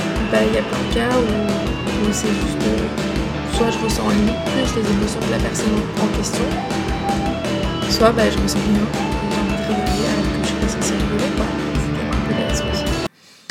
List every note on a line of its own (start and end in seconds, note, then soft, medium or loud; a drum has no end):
0.00 0.14 A1 medium
0.00 0.13 A2 medium
0.00 0.34 A2 medium
0.00 0.14 E3 loud
0.00 0.35 E3 medium
0.00 0.15 A3 loud
0.00 0.34 A3 loud
0.00 0.15 C#5 medium
0.00 0.15 E5 medium
0.15 0.32 A1 medium
0.15 0.32 A2 medium
0.15 0.33 E3 medium
0.15 0.32 A4 medium
0.15 0.33 C#5 medium
0.15 kick loud
0.15 ride medium
0.33 0.52 A2 medium
0.33 0.52 E3 loud
0.33 0.53 A3 loud
0.33 0.52 A4 medium
0.33 0.53 C#5 medium
0.33 snare loud
0.37 0.52 A1 medium
0.37 0.53 A2 medium
0.44 kick medium
0.53 0.70 A1 medium
0.53 0.70 A2 medium
0.53 0.71 E3 medium
0.53 0.72 A4 medium
0.53 0.72 C#5 medium
0.53 kick loud
0.53 ride medium
0.57 0.73 A3 loud
0.71 0.89 E1 medium
0.71 0.90 E2 medium
0.71 0.90 B2 loud
0.71 0.90 E3 medium
0.71 1.09 B4 loud
0.71 snare loud
0.91 1.07 E1 medium
0.91 1.09 E2 loud
0.91 1.09 B2 loud
0.91 1.09 E3 loud
0.91 kick loud
0.91 ride medium
1.10 1.26 D2 medium
1.10 1.27 E2 medium
1.10 1.28 B2 medium
1.10 snare loud
1.20 kick medium
1.27 1.45 E1 medium
1.27 1.45 E2 medium
1.27 1.46 B2 medium
1.27 1.64 E5 loud
1.27 kick medium
1.27 ride medium
1.46 1.64 E1 medium
1.46 1.63 E2 medium
1.46 1.63 B2 medium
1.46 1.65 E3 medium
1.46 snare loud
1.64 1.83 E1 medium
1.64 1.82 E2 medium
1.64 1.82 B2 loud
1.64 1.86 C#5 medium
1.64 kick loud
1.64 ride medium
1.70 1.84 E3 loud
1.84 2.01 E2 medium
1.84 2.02 B2 loud
1.84 2.02 E3 loud
1.84 2.04 B4 medium
1.84 snare loud
1.89 2.03 E1 medium
1.95 kick medium
2.03 2.20 D2 medium
2.03 2.20 E2 medium
2.03 2.20 B2 medium
2.03 2.40 F#4 loud
2.03 kick loud
2.03 ride medium
2.21 2.39 D3 medium
2.21 2.40 A3 loud
2.21 2.40 D4 medium
2.21 snare loud
2.25 2.40 D2 medium
2.40 2.58 D2 loud
2.40 2.57 D3 loud
2.40 2.57 A3 medium
2.40 2.59 D4 loud
2.40 kick loud
2.40 ride medium
2.59 2.76 D2 medium
2.59 2.76 D3 medium
2.59 2.76 A3 medium
2.59 snare loud
2.69 kick medium
2.78 2.94 D2 medium
2.78 2.95 D3 medium
2.78 2.95 A3 medium
2.78 kick loud
2.78 ride medium
2.97 3.14 D2 medium
2.97 3.15 D3 medium
2.97 3.14 A3 medium
2.97 3.15 D4 medium
2.97 snare loud
3.15 3.32 D2 medium
3.15 3.32 D3 medium
3.15 3.32 A3 medium
3.15 kick loud
3.15 snare medium
3.20 3.35 D4 loud
3.33 3.50 D2 loud
3.33 3.51 D3 medium
3.33 3.52 A3 loud
3.33 3.52 D4 loud
3.38 3.73 D3 medium
3.52 3.69 D2 loud
3.52 3.70 D3 medium
3.52 3.70 A3 medium
3.52 3.90 A5 loud
3.52 kick loud
3.52 snare loud
3.72 3.88 D2 medium
3.72 3.89 D3 medium
3.72 3.89 A3 medium
3.72 snare medium
3.90 4.06 E1 medium
3.90 4.07 E2 medium
3.90 4.08 B2 medium
3.90 4.09 E3 loud
3.90 kick loud
3.90 crash loud
4.08 4.25 D2 medium
4.08 4.26 E2 medium
4.08 4.26 B2 medium
4.08 snare loud
4.18 kick medium
4.27 4.44 E1 medium
4.27 4.45 E2 medium
4.27 4.45 B2 medium
4.27 4.46 E5 loud
4.27 kick loud
4.27 ride medium
4.46 4.63 E1 medium
4.46 4.64 E2 medium
4.46 4.64 B2 medium
4.46 4.65 E3 loud
4.46 4.66 D5 medium
4.46 snare loud
4.65 4.81 E1 medium
4.65 4.82 E2 medium
4.65 4.82 B2 medium
4.65 4.84 G#4 medium
4.65 kick loud
4.65 ride medium
4.83 5.00 E1 medium
4.83 5.01 E2 medium
4.83 5.02 B2 medium
4.83 5.02 E3 loud
4.83 snare loud
4.93 kick medium
5.02 5.18 D2 medium
5.02 5.20 E2 medium
5.02 5.20 B2 medium
5.02 5.42 E3 medium
5.02 kick loud
5.02 ride medium
5.22 5.38 B1 medium
5.22 5.39 E2 medium
5.22 5.39 B2 medium
5.22 snare loud
5.39 5.56 A1 medium
5.39 5.58 A2 medium
5.39 5.58 E3 loud
5.39 5.58 A3 loud
5.39 kick loud
5.39 ride medium
5.59 5.75 A1 medium
5.59 5.76 A2 medium
5.59 5.76 E3 medium
5.59 snare loud
5.68 kick medium
5.77 5.94 A1 medium
5.77 5.94 A2 medium
5.77 5.94 E3 medium
5.77 kick loud
5.77 ride medium
5.95 6.12 A1 medium
5.95 6.13 A2 medium
5.95 6.13 E3 medium
5.95 6.14 A3 medium
5.95 snare loud
6.14 6.30 A1 loud
6.14 6.31 A2 medium
6.14 6.32 E3 medium
6.14 kick loud
6.14 ride medium
6.33 6.50 A1 loud
6.33 6.51 A2 medium
6.33 6.52 E3 medium
6.33 6.52 A3 loud
6.33 snare loud
6.42 kick medium
6.51 6.68 A1 loud
6.51 6.69 A2 medium
6.51 6.70 E3 medium
6.51 7.25 G5 loud
6.51 kick loud
6.51 ride medium
6.55 6.72 A3 medium
6.70 6.87 E1 medium
6.70 6.87 E2 medium
6.70 6.88 B2 medium
6.70 6.88 E3 loud
6.70 snare loud
6.88 7.05 E1 loud
6.88 7.07 E2 medium
6.88 7.07 B2 loud
6.88 7.07 E3 loud
6.88 kick loud
6.88 ride medium
7.07 7.24 D2 medium
7.07 7.25 E2 medium
7.07 7.25 B2 medium
7.07 snare loud
7.17 kick medium
7.26 7.42 E1 medium
7.26 7.43 E2 medium
7.26 7.44 B2 loud
7.26 7.44 E5 medium
7.26 kick loud
7.26 ride medium
7.44 7.61 E1 medium
7.44 7.63 E2 medium
7.44 7.63 B2 medium
7.44 7.64 E3 medium
7.44 7.63 D5 medium
7.44 snare loud
7.63 7.80 E1 medium
7.63 7.81 E2 medium
7.63 7.82 B2 medium
7.63 7.81 E3 medium
7.63 7.83 E4 loud
7.63 kick loud
7.63 ride medium
7.81 7.98 E1 medium
7.81 8.00 E2 medium
7.81 8.00 B2 loud
7.81 8.02 E3 loud
7.81 snare loud
7.91 kick medium
8.00 8.18 C#2 loud
8.00 8.19 E2 medium
8.00 8.19 B2 medium
8.00 kick loud
8.00 ride medium
8.18 8.35 D2 medium
8.18 8.37 D3 medium
8.18 8.37 A3 loud
8.18 8.37 D4 loud
8.18 snare loud
8.37 8.54 D2 loud
8.37 8.56 D3 medium
8.37 8.56 A3 loud
8.37 8.57 D4 loud
8.37 kick loud
8.37 ride medium
8.56 8.73 D2 medium
8.56 8.73 D3 medium
8.56 8.74 A3 medium
8.56 snare loud
8.66 kick medium
8.74 8.92 D2 loud
8.74 8.92 D3 medium
8.74 8.92 A3 medium
8.74 kick loud
8.74 ride medium
8.93 9.11 D2 medium
8.93 9.09 D3 medium
8.93 9.10 A3 loud
8.93 9.12 D4 loud
8.93 9.50 A5 loud
8.93 snare loud
9.10 9.29 D2 medium
9.10 9.29 D3 medium
9.10 9.29 A3 loud
9.10 kick loud
9.10 ride medium
9.15 9.30 D4 loud
9.30 9.48 D2 medium
9.30 9.49 D3 medium
9.30 9.49 A3 medium
9.30 9.49 D4 loud
9.30 snare loud
9.40 kick medium
9.49 9.66 D2 loud
9.49 9.68 D3 medium
9.49 9.68 A3 medium
9.49 9.69 E5 medium
9.49 kick loud
9.49 ride medium
9.68 9.85 D2 medium
9.68 9.86 D3 medium
9.68 9.87 A3 medium
9.68 9.89 F#5 loud
9.68 snare medium
9.86 10.06 D2 loud
9.86 10.24 D3 loud
9.86 10.25 A3 loud
9.86 10.26 D4 loud
9.86 kick loud
9.86 crash loud
10.06 10.25 D2 medium
10.06 snare loud
10.24 10.62 D2 medium
10.24 10.42 D3 medium
10.24 10.43 A3 medium
10.24 10.43 D4 loud
10.24 kick loud
10.24 ride medium
10.42 10.60 D3 medium
10.42 10.61 A3 medium
10.42 10.61 D4 medium
10.42 snare loud
10.46 11.37 D3 medium
10.61 10.81 D2 loud
10.61 10.97 D3 loud
10.61 10.98 A3 loud
10.61 10.98 D4 loud
10.61 kick loud
10.61 ride medium
10.82 11.00 D2 loud
10.82 snare loud
10.98 11.19 D2 medium
10.98 11.17 D3 medium
10.98 11.18 A3 medium
10.98 11.18 D4 medium
10.98 kick loud
10.98 ride medium
11.18 11.36 D2 medium
11.18 11.37 D3 medium
11.18 11.38 A3 medium
11.18 11.37 D4 loud
11.18 snare loud
11.37 11.56 D2 medium
11.37 11.74 D3 loud
11.37 11.74 A3 loud
11.37 11.75 D4 loud
11.37 kick loud
11.37 snare medium
11.58 11.75 D2 loud
11.58 snare medium
11.75 11.94 D2 medium
11.75 11.94 D3 medium
11.75 11.94 A3 medium
11.75 11.95 D4 medium
11.75 kick loud
11.75 high tom medium
11.94 12.12 D2 medium
11.94 12.11 D3 medium
11.94 12.11 A3 medium
11.94 12.12 D4 medium
11.94 high tom medium
12.12 12.30 D2 loud
12.12 12.49 D3 loud
12.12 12.49 A3 loud
12.12 12.50 D4 loud
12.12 kick loud
12.12 mid tom loud
12.30 12.49 A2 medium
12.30 12.67 D4 medium
12.30 mid tom medium
12.36 12.71 D5 loud
12.49 12.68 D2 medium
12.49 12.68 D3 medium
12.49 12.68 A3 medium
12.49 12.69 D4 loud
12.49 kick loud
12.49 floor tom loud
12.68 12.87 A1 medium
12.68 12.86 D3 medium
12.68 12.87 A3 medium
12.68 12.87 D4 medium
12.68 floor tom medium
12.73 12.90 D5 medium
12.86 13.05 E1 loud
12.86 13.07 E2 loud
12.86 13.07 B2 loud
12.86 13.07 E3 loud
12.86 13.05 E4 medium
12.86 13.07 E5 loud
12.86 kick loud
12.86 crash loud
12.86 crash medium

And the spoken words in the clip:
bah, il y a plein de cas où, où c'est juste. Euh, soit je ressens en limite plus les émotions que la personne en, question, soit bah, je ressens rien et j'ai envie de rigoler alors que je suis pas censée rigoler, quoi. c'est quand même un peu catastrophique.